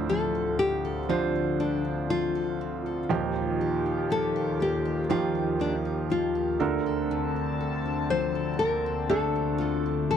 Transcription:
Already playing: grand piano D2 A2 F3 D4 C5, analog synth pad D2 D3 C4 F4, steel-string acoustic guitar D3 D4 A4
0.09 steel-string acoustic guitar F3, nylon-string guitar A4
0.35 steel-string acoustic guitar A4
0.59 steel-string acoustic guitar C4, nylon-string guitar G4
0.85 steel-string acoustic guitar A4
1.09 steel-string acoustic guitar D3, grand piano F3 D4 C5, nylon-string guitar F4
1.35 steel-string acoustic guitar D4
1.60 nylon-string guitar D4, steel-string acoustic guitar A4
1.85 steel-string acoustic guitar D4
2.10 steel-string acoustic guitar F3, nylon-string guitar F4
2.35 steel-string acoustic guitar A4
2.61 steel-string acoustic guitar C4
2.86 steel-string acoustic guitar A4
3.08 analog synth pad D#2 D#3 G4, grand piano D#2 A#2 F3 D#4 G4, steel-string acoustic guitar D#3
3.36 steel-string acoustic guitar D#4
3.61 steel-string acoustic guitar G4
3.86 steel-string acoustic guitar D#4
4.10 steel-string acoustic guitar F3, nylon-string guitar A4
4.36 steel-string acoustic guitar G4
4.60 steel-string acoustic guitar A#3, nylon-string guitar G4
4.85 steel-string acoustic guitar G4
5.09 steel-string acoustic guitar D#3, grand piano D#3 F3 G4, nylon-string guitar F4
5.35 steel-string acoustic guitar D#4
5.59 nylon-string guitar D4, steel-string acoustic guitar G4
5.85 steel-string acoustic guitar D#4
6.10 steel-string acoustic guitar F3, nylon-string guitar F4
6.35 steel-string acoustic guitar G4
6.59 analog synth pad D2 D3 C4 A5, grand piano D2 D3 D4 A4 A#4, steel-string acoustic guitar D3
6.86 steel-string acoustic guitar A4
7.11 steel-string acoustic guitar D3
7.36 steel-string acoustic guitar D4
7.60 steel-string acoustic guitar A4
7.85 steel-string acoustic guitar D4
8.10 steel-string acoustic guitar F3, nylon-string guitar C5
8.35 steel-string acoustic guitar A4
8.59 steel-string acoustic guitar A#3, nylon-string guitar A#4
8.86 steel-string acoustic guitar A4
9.09 steel-string acoustic guitar D3, grand piano A3 D4 A4, nylon-string guitar A4
9.35 steel-string acoustic guitar D4
9.58 nylon-string guitar F4, steel-string acoustic guitar A4
9.86 steel-string acoustic guitar D4
10.11 steel-string acoustic guitar F3, nylon-string guitar A4

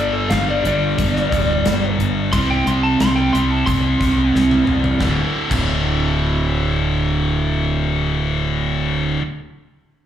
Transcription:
Already playing: fingered electric bass G1, distorted electric guitar G2 D3 G3
0.00 lead electric guitar D5
0.13 lead electric guitar A4
0.30 fingered electric bass G1, lead electric guitar F5, snare, closed hi-hat
0.50 lead electric guitar D5
0.64 fingered electric bass G1, distorted electric guitar G2 D3 G3, lead electric guitar D5, closed hi-hat
0.98 fingered electric bass G1, kick, closed hi-hat
1.16 snare
1.32 fingered electric bass D1, kick, closed hi-hat
1.66 fingered electric bass G1, snare, closed hi-hat
2.00 fingered electric bass G1, closed hi-hat
2.32 fingered electric bass C2, distorted electric guitar C3 G3 C4, lead electric guitar C6, kick, closed hi-hat
2.50 lead electric guitar G5
2.67 fingered electric bass C2, lead electric guitar C6, closed hi-hat
2.83 lead electric guitar A5
3.00 fingered electric bass C2, lead electric guitar C6, snare, closed hi-hat
3.16 lead electric guitar G5
3.33 fingered electric bass C2, distorted electric guitar C3 G3 C4, lead electric guitar C6, closed hi-hat
3.51 lead electric guitar A5
3.66 fingered electric bass C2, lead electric guitar C6, kick, closed hi-hat
4.01 fingered electric bass C2, kick, snare, closed hi-hat
4.35 fingered electric bass C2, snare
4.51 high tom
4.67 fingered electric bass C2, mid tom
4.84 floor tom
5.00 fingered electric bass D1, distorted electric guitar D2 A2 D3, kick, snare
5.50 fingered electric bass D1, distorted electric guitar D2 A2 D3, kick, crash

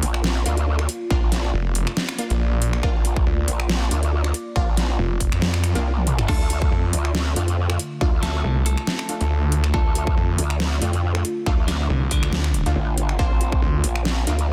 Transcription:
Already playing: ambient pad A#3 F4 D5
0.03 wobble bass A#1, open hi-hat
0.14 finger snap
0.24 snare
0.46 wobble bass D2, synth stab A#3 D4 F4, closed hi-hat
0.57 closed hi-hat
0.79 finger snap
0.89 closed hi-hat
1.10 wobble bass A#1, synth stab A#3 D4 F4, kick
1.32 snare, closed hi-hat
1.54 detuned saw bass F1
1.75 open hi-hat
1.87 finger snap
1.97 snare
2.09 finger snap
2.18 synth stab A#3 D4 F4, closed hi-hat
2.30 detuned saw bass A#1, closed hi-hat
2.62 closed hi-hat
2.73 finger snap
2.83 wobble bass A#1, synth stab A#3 D4 F4, kick
3.05 closed hi-hat
3.16 kick
3.26 detuned saw bass D2
3.48 wobble bass A#1, open hi-hat
3.60 finger snap
3.69 snare
3.91 wobble bass D2, synth stab A#3 D4 F4, closed hi-hat
4.03 closed hi-hat
4.24 finger snap
4.34 closed hi-hat
4.56 wobble bass A#1, synth stab A#3 D4 F4, kick
4.77 snare, closed hi-hat
4.99 detuned saw bass F1
5.21 kick, open hi-hat
5.32 detuned saw bass F2, finger snap
5.42 snare
5.54 finger snap
5.64 finger snap, closed hi-hat
5.75 wobble bass C2, synth stab A#3 D4 F4, closed hi-hat
5.97 high tom
6.07 closed hi-hat, mid tom
6.19 finger snap, mid tom
6.28 wobble bass D2, ambient pad D3 A3 F4, clean electric guitar A3 A4, synth stab A3 D4 F4, kick, crash
6.50 closed hi-hat
6.62 kick
6.72 detuned saw bass F2
6.93 wobble bass D2, open hi-hat
7.05 finger snap
7.15 snare
7.36 wobble bass F2, synth stab A3 D4 F4, closed hi-hat
7.48 closed hi-hat
7.70 finger snap
7.79 closed hi-hat
8.01 wobble bass D2, synth stab A3 D4 F4, kick
8.23 clean electric guitar A3 A4, snare, closed hi-hat
8.44 detuned saw bass C2
8.66 clean electric guitar A3 A4, open hi-hat
8.77 finger snap
8.87 snare
8.99 finger snap
9.09 synth stab A3 D4 F4, closed hi-hat
9.21 detuned saw bass D2, closed hi-hat
9.52 closed hi-hat
9.64 finger snap
9.74 wobble bass D2, synth stab A3 D4 F4, clean electric guitar A3 A4, kick
9.95 closed hi-hat
10.07 kick
10.17 detuned saw bass F2
10.38 wobble bass D2, open hi-hat
10.50 finger snap
10.60 snare
10.82 wobble bass F2, synth stab A3 D4 F4, closed hi-hat
10.93 closed hi-hat
11.15 finger snap
11.25 closed hi-hat
11.46 wobble bass D2, synth stab A3 D4 F4, kick
11.68 clean electric guitar D3 D4, snare, closed hi-hat
11.90 detuned saw bass C2
12.11 clean electric guitar D3 D4, kick, open hi-hat
12.23 detuned saw bass D2, finger snap
12.33 snare
12.44 finger snap
12.54 closed hi-hat
12.66 detuned saw bass D2, synth stab A3 D4 F4, closed hi-hat
12.76 wobble bass A1
12.98 closed hi-hat
13.09 finger snap
13.19 wobble bass A#1, ambient pad A#3 D5, synth stab A#3 D4 F4, clean electric guitar C4 C5, kick
13.41 closed hi-hat
13.52 kick
13.62 detuned saw bass D2
13.84 wobble bass A#1, open hi-hat
13.96 finger snap
14.05 snare
14.27 wobble bass D2, synth stab A#3 D4 F4, closed hi-hat
14.39 closed hi-hat

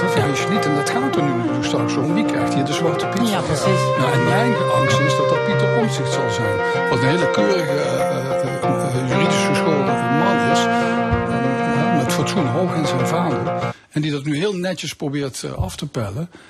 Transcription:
Already playing: lute A#2 F3, horsehead fiddle A#4
0.20 lute A#2, horsehead fiddle G4
0.24 lute F3
0.38 lute A#2 F3
0.54 lute A#2 F3
0.85 lute A#2 F3
1.00 lute A#2 F3
1.14 lute A#2 F3, horsehead fiddle F4
1.45 lute A#2 F3, horsehead fiddle D4
1.63 lute A#2 F3
1.77 lute A#2 F3
2.08 lute A#2 F3, horsehead fiddle D4
2.24 lute A#2 F3
2.39 lute A#2 F3
2.71 lute A#2 F3, horsehead fiddle F4
2.78 horsehead fiddle G4
2.86 lute A#2 F3, horsehead fiddle F4
2.95 horsehead fiddle G4
3.01 lute A#2 F3, horsehead fiddle F4
3.33 lute A#2 F3
3.48 lute A#2 F3
3.63 lute C3 G3, horsehead fiddle C5
3.95 lute C3 G3, horsehead fiddle A#4
4.10 lute C3 G3
4.26 lute C3 G3
4.56 lute C3 G3, horsehead fiddle C5
4.72 lute C3 G3
4.87 lute C3 G3
5.19 lute C3 G3
5.35 lute C3 G3, horsehead fiddle A#4
5.50 lute C3 G3
5.81 lute C3 G3, horsehead fiddle G4
5.96 lute C3 G3, horsehead fiddle A#4
6.12 lute F3 C4
6.43 lute F3 C4
6.59 lute F3 C4
6.74 lute F3 C4
7.06 lute F3 C4
7.21 lute F3 C4
7.36 lute F3 C4
7.68 lute F3 C4
7.84 lute F3 C4
7.99 lute F3 C4
8.30 lute F3 C4
8.46 lute F3 C4
8.62 lute A#2 F3
8.93 lute A#2 F3
9.09 lute A#2 F3, horsehead fiddle G3
9.24 lute A#2 F3
9.55 lute A#2 F3
9.71 lute A#2 F3
9.86 lute A#2 F3, horsehead fiddle A#3
10.18 lute A#2 F3
10.33 lute A#2 F3
10.49 lute A#2 F3
10.80 lute A#2 F3
10.96 lute A#2 F3
11.11 lute A#2 F3
11.29 horsehead fiddle A#3
11.43 lute A#2 F3
11.58 lute A#2 F3
11.73 lute A#2 F3
12.05 lute A#2 F3, horsehead fiddle F3
12.21 lute A#2 F3
12.36 lute A#2 F3
12.68 lute A#2 F3
12.73 horsehead fiddle F#3
12.83 lute A#2 F3
12.91 horsehead fiddle F3
12.99 lute A#2 F3
13.10 horsehead fiddle F#3
13.28 lute A#2 F3, horsehead fiddle F3
13.45 lute A#2 F3
13.61 lute A#2 F3

